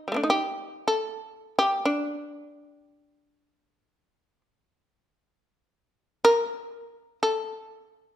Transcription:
Already playing: D#4
0.08 G3
0.12 A3 A#3
0.16 D4
0.23 D#4
0.30 G4
0.88 A4
1.59 G4
1.85 D4
6.25 A#4
7.23 A4

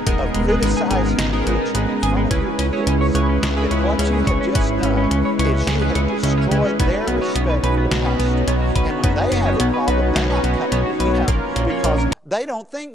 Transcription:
Already playing: G#3 B3 A#5
0.06 D#1 G#3 B3 C#4 D#4 G#4 A#4, kick, closed hi-hat
0.34 D#1 G#3, closed hi-hat
0.49 G#3 B3 D#4 G#4 B4
0.62 G#1 G#3, closed hi-hat
0.77 G#4
0.91 G#1 B3 D#4 G#4 A#4, closed hi-hat
1.05 G#3
1.18 G#1 D#4, snare, closed hi-hat
1.33 B3 D#4 G#4 A#4
1.47 G#1 G#3, closed hi-hat
1.61 B3
1.75 G#1 G#3 B3 D#4 G#4 B4, closed hi-hat
1.89 D#4
2.03 G#1 G#4, closed hi-hat
2.17 G#3
2.31 C#2 G#3 C#4 E4 G#4 B4, kick, closed hi-hat
2.59 C#2 C#4, closed hi-hat
2.73 C#4 E4 G#4 C#5
2.87 C#2 C#4, closed hi-hat
3.01 C#5
3.15 C#2 C#4 E4 G#4 B4 C#5, closed hi-hat
3.29 C#4
3.43 C#2 G#4, snare, closed hi-hat
3.57 C#4 E4 G#4 B4
3.71 C#2 C#4, closed hi-hat
3.85 E4
3.99 C#2 C#4 E4 G#4 C#5, closed hi-hat
4.13 G#4
4.27 C#2 C#5, kick, closed hi-hat
4.41 C#4
4.55 G#1 C#4 E4 G#4 B4, kick, closed hi-hat
4.83 G#1 C#4, closed hi-hat
4.97 C#4 E4 G#4 C#5
5.11 C#2 C#4, closed hi-hat
5.25 C#5
5.39 C#2 C#4 E4 G#4 B4 C#5, closed hi-hat
5.54 C#4
5.67 C#2 G#4, snare, closed hi-hat
5.81 C#4 E4 G#4 B4
5.95 C#2 C#5, closed hi-hat
6.09 G#4
6.23 C#2 C#4 E4 G#4 D#5, closed hi-hat
6.37 C#4 E4 G#4 C#5
6.51 C#2 C#4 E4 G#4 B4, closed hi-hat
6.66 C#4
6.79 B1 B3 C#4 D#4 F#4 B4 C#5, kick, closed hi-hat
7.07 B1 B3, closed hi-hat
7.21 B3 C#4 D#4 F#4 C#5
7.35 B1 B3, closed hi-hat
7.50 B4
7.63 B1 C#4 D#4 F#4 B4, closed hi-hat
7.78 B3
7.91 B1 F#4, snare, closed hi-hat
8.06 C#4 D#4 F#4 B4
8.19 B1 B3, closed hi-hat
8.33 D#4
8.48 B1 B3 C#4 D#4 F#4 C#5, closed hi-hat
8.62 F#4
8.75 B1 B4, kick, closed hi-hat
8.90 B3
9.04 F#1 B3 C#4 D#4 F#4 B4, kick, closed hi-hat
9.31 F#1 B3, closed hi-hat
9.46 B3 C#4 D#4 F#4 C#5
9.60 B1 B3, closed hi-hat
9.74 B4
9.88 B1 C#4 D#4 F#4 B4, closed hi-hat
10.02 B3
10.16 B1 F#4, snare, closed hi-hat
10.30 C#4 D#4 F#4 B4
10.44 B1 B3, closed hi-hat
10.58 D#4
10.72 B1 B3 C#4 D#4 F#4 C#5, closed hi-hat
10.86 F#4
11.00 B1 B4, closed hi-hat
11.14 B3
11.28 A#1 F3 A#3 C#4 F4 A#4, kick, closed hi-hat
11.56 A#1 A#3, closed hi-hat
11.70 A#3 C#4 F4 C#5
11.84 A#1 A#3, closed hi-hat
11.98 A#4

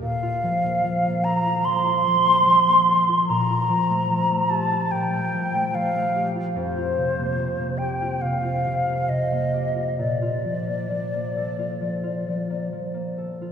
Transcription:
Already playing: A#3 A4
0.02 A#2 F5
0.23 F4
0.43 F3
0.64 A#3
0.84 F3
1.06 A#3
1.24 A4 A#5
1.47 F4
1.65 F3 C6
1.86 F4
2.07 F3
2.26 A#3
2.46 F3
2.67 A#3
2.89 A4
3.09 F4
3.27 A#2 A#5
3.50 F4
3.69 F3
3.90 A3
4.10 F3
4.31 A3
4.50 G4 A5
4.71 F4
4.91 A#2 G5
5.13 A3
5.34 F3
5.55 A3
5.74 F3 F5
5.95 A3
6.16 G4
6.36 F4
6.55 F2 C5
6.78 F4
6.98 C3
7.18 A#3
7.38 C3
7.60 A#3
7.78 G4 G5
8.02 F4
8.21 C3 F5
8.45 F4
8.67 C3
8.89 A#3
9.09 C3 D#5
9.32 A#3
9.54 G4
9.75 F4
9.98 A#2 D5
10.22 F4
10.45 F3
10.67 A#3
10.90 F3
11.14 A#3
11.37 A4
11.59 F4
11.81 F3
12.04 F4
12.28 F3
12.50 A#3
12.73 F3
12.94 A#3
13.18 A4
13.42 F4

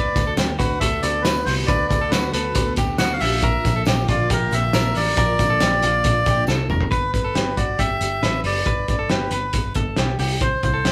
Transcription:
Already playing: D3 A3 B3 F#4 B4 D5
0.16 D2, kick, closed hi-hat, tambourine
0.27 A4
0.37 D2 G4, snare, closed hi-hat, tambourine
0.58 D2 F#4 B4, kick, closed hi-hat
0.80 D2 A4 E5, kick, closed hi-hat
1.02 D2 D5, closed hi-hat, tambourine
1.22 D2 B4, snare, closed hi-hat, tambourine
1.45 C2 C5, open hi-hat, tambourine
1.67 D2 B4 D5, kick, closed hi-hat, tambourine
1.88 D2 D5, kick, closed hi-hat
1.93 tambourine
2.01 A4
2.11 D2 F#4 B4, snare, closed hi-hat, tambourine
2.33 D2 A4 B4, closed hi-hat
2.55 D2, kick, closed hi-hat, tambourine
2.76 D2 G4, kick, closed hi-hat, tambourine
2.98 D2 F#4 F#5, snare, closed hi-hat, tambourine
3.13 F5
3.20 A#1 D3 F3 A#3 F4 E5, open hi-hat, tambourine
3.42 A#4, kick, closed hi-hat, tambourine
3.65 A#1, kick, closed hi-hat, tambourine
3.76 A4
3.85 A#1 G4, snare, closed hi-hat, tambourine
4.08 A#1 F4 D5, kick, closed hi-hat
4.30 A#1 G4 A#4, kick, closed hi-hat
4.51 A#1 E5, closed hi-hat, tambourine
4.73 A#1 A#4, snare, closed hi-hat, tambourine
4.95 A1 D5, open hi-hat, tambourine
5.17 A#1 A#4 D5, kick, closed hi-hat, tambourine
5.39 A#1, kick, closed hi-hat, tambourine
5.50 A4
5.60 A#1 G4, snare, closed hi-hat, tambourine
5.82 A#1 F4, closed hi-hat
6.04 A#1, kick, closed hi-hat
6.26 A#1 G4, kick, closed hi-hat, tambourine
6.47 C2 A4, snare, tambourine
6.69 F1 A#4, mid tom, tambourine
6.81 floor tom
6.91 G1 B4, kick, closed hi-hat
7.13 G1 B4, kick, closed hi-hat
7.24 A4
7.35 G1 G4, snare, closed hi-hat
7.57 G1 F#4 D5, kick, closed hi-hat
7.79 G1 G4 E5, kick, closed hi-hat
8.01 G1, closed hi-hat
8.22 A1 B4, snare, closed hi-hat
8.44 F#1 D5, open hi-hat
8.66 G1 B4, kick, closed hi-hat
8.88 G1 D5, kick, closed hi-hat
8.99 A4
9.09 G1 G4 B4, snare, closed hi-hat
9.31 G1 B4, closed hi-hat
9.53 G1, kick, closed hi-hat
9.74 G1 A4, kick, closed hi-hat
9.96 B1 G4, snare, closed hi-hat
10.19 C2 G4, open hi-hat
10.40 C5, kick, closed hi-hat
10.63 C2 C5, kick, closed hi-hat
10.74 A4
10.85 C2 G4, snare, closed hi-hat

